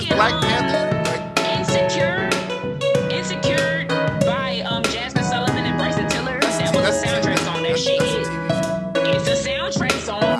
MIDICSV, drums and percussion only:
0, 0, Header, 1, 2, 480
1, 0, Start_track
1, 0, Tempo, 631579
1, 321, Time_signature, 4, 2, 24, 8
1, 7883, End_track
2, 0, Start_track
2, 0, Title_t, "Drums"
2, 80, Note_on_c, 9, 43, 110
2, 156, Note_off_c, 9, 43, 0
2, 215, Note_on_c, 9, 43, 91
2, 291, Note_off_c, 9, 43, 0
2, 320, Note_on_c, 9, 36, 122
2, 320, Note_on_c, 9, 42, 69
2, 396, Note_off_c, 9, 36, 0
2, 396, Note_off_c, 9, 42, 0
2, 696, Note_on_c, 9, 36, 92
2, 772, Note_off_c, 9, 36, 0
2, 800, Note_on_c, 9, 38, 68
2, 801, Note_on_c, 9, 42, 84
2, 876, Note_off_c, 9, 38, 0
2, 877, Note_off_c, 9, 42, 0
2, 1039, Note_on_c, 9, 38, 109
2, 1115, Note_off_c, 9, 38, 0
2, 1177, Note_on_c, 9, 36, 107
2, 1253, Note_off_c, 9, 36, 0
2, 1280, Note_on_c, 9, 36, 94
2, 1281, Note_on_c, 9, 42, 70
2, 1356, Note_off_c, 9, 36, 0
2, 1357, Note_off_c, 9, 42, 0
2, 1520, Note_on_c, 9, 36, 95
2, 1596, Note_off_c, 9, 36, 0
2, 1760, Note_on_c, 9, 38, 103
2, 1760, Note_on_c, 9, 42, 75
2, 1836, Note_off_c, 9, 38, 0
2, 1836, Note_off_c, 9, 42, 0
2, 2240, Note_on_c, 9, 42, 72
2, 2241, Note_on_c, 9, 36, 120
2, 2316, Note_off_c, 9, 42, 0
2, 2317, Note_off_c, 9, 36, 0
2, 2616, Note_on_c, 9, 36, 98
2, 2692, Note_off_c, 9, 36, 0
2, 2719, Note_on_c, 9, 38, 70
2, 2720, Note_on_c, 9, 42, 87
2, 2795, Note_off_c, 9, 38, 0
2, 2796, Note_off_c, 9, 42, 0
2, 3098, Note_on_c, 9, 36, 100
2, 3174, Note_off_c, 9, 36, 0
2, 3201, Note_on_c, 9, 36, 98
2, 3201, Note_on_c, 9, 42, 66
2, 3277, Note_off_c, 9, 36, 0
2, 3277, Note_off_c, 9, 42, 0
2, 3681, Note_on_c, 9, 38, 97
2, 3681, Note_on_c, 9, 42, 77
2, 3757, Note_off_c, 9, 38, 0
2, 3757, Note_off_c, 9, 42, 0
2, 3922, Note_on_c, 9, 36, 99
2, 3998, Note_off_c, 9, 36, 0
2, 4161, Note_on_c, 9, 36, 114
2, 4161, Note_on_c, 9, 42, 76
2, 4237, Note_off_c, 9, 36, 0
2, 4237, Note_off_c, 9, 42, 0
2, 4536, Note_on_c, 9, 36, 95
2, 4612, Note_off_c, 9, 36, 0
2, 4641, Note_on_c, 9, 38, 72
2, 4642, Note_on_c, 9, 42, 87
2, 4717, Note_off_c, 9, 38, 0
2, 4718, Note_off_c, 9, 42, 0
2, 4880, Note_on_c, 9, 38, 120
2, 4956, Note_off_c, 9, 38, 0
2, 5018, Note_on_c, 9, 36, 101
2, 5094, Note_off_c, 9, 36, 0
2, 5121, Note_on_c, 9, 36, 92
2, 5123, Note_on_c, 9, 42, 69
2, 5197, Note_off_c, 9, 36, 0
2, 5199, Note_off_c, 9, 42, 0
2, 5360, Note_on_c, 9, 36, 100
2, 5436, Note_off_c, 9, 36, 0
2, 5600, Note_on_c, 9, 38, 105
2, 5600, Note_on_c, 9, 42, 78
2, 5676, Note_off_c, 9, 38, 0
2, 5676, Note_off_c, 9, 42, 0
2, 6080, Note_on_c, 9, 42, 71
2, 6081, Note_on_c, 9, 36, 118
2, 6156, Note_off_c, 9, 42, 0
2, 6157, Note_off_c, 9, 36, 0
2, 6456, Note_on_c, 9, 36, 91
2, 6532, Note_off_c, 9, 36, 0
2, 6560, Note_on_c, 9, 42, 87
2, 6636, Note_off_c, 9, 42, 0
2, 6938, Note_on_c, 9, 36, 107
2, 7014, Note_off_c, 9, 36, 0
2, 7042, Note_on_c, 9, 42, 69
2, 7118, Note_off_c, 9, 42, 0
2, 7521, Note_on_c, 9, 38, 104
2, 7521, Note_on_c, 9, 42, 77
2, 7597, Note_off_c, 9, 38, 0
2, 7597, Note_off_c, 9, 42, 0
2, 7883, End_track
0, 0, End_of_file